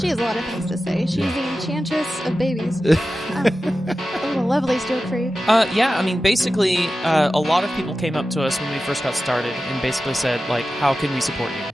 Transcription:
Already playing: D3 F#3
0.18 E3 F#3 B3
0.52 E3 F#3
0.86 E3 F#3
1.21 E3 F#3 B3
1.56 E3 F#3
1.91 E3 F#3 B3
2.25 E3 F#3
2.59 E3 F#3
2.94 D3 F#3 A3
3.29 D3 F#3
3.63 D3 F#3
3.98 D3 F#3 A3
4.33 D3 F#3
4.67 D3 F#3 A3
5.02 D3 F#3
5.35 B2 F#3 B3
5.70 B2 F#3 B3
6.05 B2 F#3
6.40 B2 F#3
6.75 B2 F#3 B3
7.10 B2 F#3
7.44 B2 F#3 B3
7.78 B2 F#3
8.14 B2 F#3
8.48 D3 F#3 A3 D4
8.83 D3 F#3 A3 D4
9.19 D3 F#3 A3 D4
9.53 D3 F#3 A3 D4
9.88 D3 F#3 A3 D4
10.23 D3 F#3 A3 D4
10.57 D3 F#3 A3 D4
10.92 D3 F#3 A3 D4
11.26 E3 G3 B3 E4
11.61 E3 G3 B3 E4

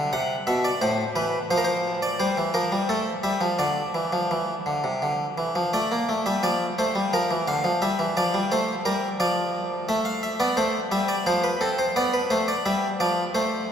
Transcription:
Already playing: D3 E5
0.13 C3 F#5
0.47 B2 E5
0.64 D5
0.81 A2 C5
1.16 E3 B4
1.51 F3 C5
1.57 A#4
1.64 C5
2.02 D5
2.20 G3 C5
2.37 E3
2.54 F3 A#4
2.72 G3
2.89 A3 A4
3.23 G3 E5
3.41 F3
3.59 D3 D5
3.95 E3
4.13 F3
4.31 E3
4.66 D3
4.84 C3
5.02 D3
5.38 E3
5.55 F3
5.73 A3 D5
5.91 A#3
6.09 A3
6.26 G3 E5
6.43 F3 D5
6.78 A3 C5
6.95 G3
7.13 F3 A#4
7.31 E3
7.48 D3 F5
7.64 F3
7.82 G3 E5
7.99 E3
8.17 F3 D5
8.34 G3
8.52 A3 C5
8.85 G3 A#4
9.20 F3 D5
9.89 A3 E5
10.05 F5
10.23 E5
10.40 B3 D5
10.57 A3 C5
10.92 G3 E5
11.08 D5
11.26 F3 C5
11.44 B4
11.61 C4 A4
11.79 C5
11.96 B3 D5
12.14 B4
12.30 A3 C5
12.48 D5
12.66 G3 E5
13.00 F3 D5
13.35 A3 C5

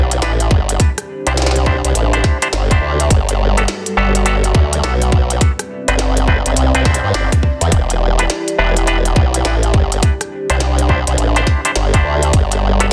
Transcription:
Already playing: B1 E4 G4 D5
0.11 closed hi-hat
0.22 A1 D4 E4 G4 B4, snare, closed hi-hat
0.40 closed hi-hat
0.51 G1, kick
0.69 closed hi-hat
0.79 D4 G4 C5, kick, closed hi-hat
0.98 cross-stick, closed hi-hat
1.27 C2 D4 E4 G4 C5, closed hi-hat
1.37 snare, closed hi-hat
1.42 snare
1.46 snare
1.51 snare
1.56 closed hi-hat
1.66 D4 E4 G4 C5, kick
1.84 C2, closed hi-hat
1.95 A1, closed hi-hat
2.13 D4 E4 G4 C5, closed hi-hat
2.24 kick, cross-stick, snare
2.42 D4 E4 G4 C5, closed hi-hat
2.53 G1, snare, closed hi-hat
2.71 D4 E4 G4 C5, kick, closed hi-hat
2.82 D2
3.00 closed hi-hat
3.10 G1 G3 F#4 A4 B4, kick, closed hi-hat
3.29 closed hi-hat
3.57 B3 F#4 G4 A4, closed hi-hat
3.68 snare, closed hi-hat
3.86 closed hi-hat
3.97 G1 B3 F#4 G4 A4
4.15 closed hi-hat
4.26 B3 F#4 G4 A4, closed hi-hat
4.44 closed hi-hat
4.54 D2, kick
4.73 closed hi-hat
4.83 B1 B3 F#4 G4 A4, snare, closed hi-hat
5.02 closed hi-hat
5.12 B1, kick
5.30 closed hi-hat
5.41 C4 D5 E5, kick, closed hi-hat
5.59 cross-stick, closed hi-hat
5.88 G1 C4 D4 E4 B4, closed hi-hat
5.99 snare, closed hi-hat
6.17 closed hi-hat
6.28 C4 D4 E4 B4, kick
6.46 G1, closed hi-hat
6.57 C2, closed hi-hat
6.75 C2 C4 D4 E4 B4, closed hi-hat
6.85 C4 D4 E4 C5, kick, cross-stick, snare
6.90 cross-stick
6.94 cross-stick, closed hi-hat
6.99 cross-stick
7.03 G2
7.14 G1 C4 D4 E4 D5, snare, closed hi-hat
7.32 kick, closed hi-hat
7.43 kick
7.61 E2, closed hi-hat
7.72 E1 E4 G4, kick, closed hi-hat
7.90 closed hi-hat
8.19 D4 E4 G4 B4, closed hi-hat
8.30 snare, closed hi-hat
8.48 closed hi-hat
8.58 E1 D4 E4 G4 B4
8.77 closed hi-hat
8.87 D4 E4 G4 B4, closed hi-hat
9.05 closed hi-hat
9.16 B1, kick
9.34 closed hi-hat
9.45 A1 D4 E4 G4 B4, snare, closed hi-hat
9.63 closed hi-hat
9.74 G1, kick
9.92 closed hi-hat
10.03 D4 C5, kick, closed hi-hat
10.21 cross-stick, closed hi-hat
10.50 C2 D4 E4 G4 C5, closed hi-hat
10.60 snare, closed hi-hat
10.79 closed hi-hat
10.89 D4 E4 G4 C5, kick
11.07 C2, closed hi-hat
11.18 A1, closed hi-hat
11.36 D4 E4 G4 C5, closed hi-hat
11.47 kick, cross-stick, snare
11.65 D4 E4 G4 C5, closed hi-hat
11.75 G1, snare, closed hi-hat
11.94 D4 E4 G4 C5, kick, closed hi-hat
12.04 D2
12.23 closed hi-hat
12.33 G1 G3 F#4 A4 B4, kick, closed hi-hat
12.52 closed hi-hat
12.80 B3 F#4 G4 A4, closed hi-hat

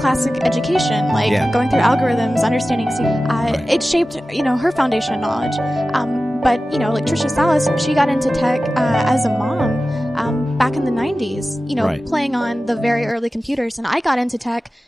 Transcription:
Already playing: G#2 D3 E3 B4 C5 D5
0.10 B3
0.42 E3 E5
0.75 D3 F#5
1.09 A2 A5
1.41 A3 G5
1.73 E3 F#5
2.06 C4
2.35 E3 E5
2.69 A3 G5
2.87 F#5
3.00 D2 F#3 A3 D4 E5
3.72 D5
4.40 D5
4.75 E5
4.92 F#5
5.08 G2 G5
5.25 E5
5.42 D3 F#5
5.58 D5
5.76 G3 E5
6.11 B3
6.43 G3 D5
6.73 D3 A4
7.05 G#2 B4
7.20 D5
7.36 D3 C5
7.66 E3 D5
7.98 B3
8.29 E3 C5
8.63 D3 D5
8.78 E5
8.88 A2
8.94 F#5
9.28 A3 C4 E5
9.43 C5
9.59 D2 D5
9.93 B3 D4
10.25 D2 A4
10.62 C4 D4 G4
10.77 F#4
10.96 G2 G4
11.33 D3
11.70 G3
12.05 B3
12.41 G3 D5
12.76 D3 E5

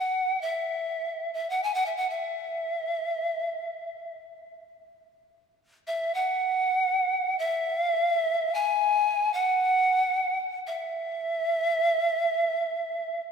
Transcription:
Already playing: F#5
0.41 E5
1.34 E5
1.50 F#5
1.63 G#5
1.74 F#5
1.86 E5
1.97 F#5
2.10 E5
5.87 E5
6.14 F#5
7.39 E5
8.03 F5
8.15 E5
8.54 G#5
9.34 F#5
10.67 E5

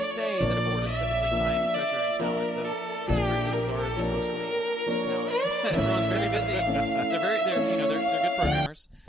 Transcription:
0.03 D5
0.10 C#5
0.38 A#1 F3 C#5 D5
0.42 A#3 D4
0.50 D5
0.82 E5
0.86 E5
1.31 F3 A#3 D4
1.67 E5
1.74 D5
2.19 F3 A#3 D4 A#4
2.65 A4
3.08 A#1 F3 A#3 D4 G4
3.53 A#4
3.77 A4
3.96 F3 A#3 D4 A#4 C#5
4.00 A4
4.11 A#4
4.86 F3 A#3 D4 C#5
5.28 D5 E5
5.34 D5
5.75 A1 E3 A3 C#4 E5
6.15 F5 G5
6.23 F5
6.66 E3 A3 C#4
7.10 E5
7.52 E3 C#5
7.56 A3 C#4 C#5
7.97 F5
8.01 F5
8.42 D2 F3 A3 D4 G5
8.46 G5

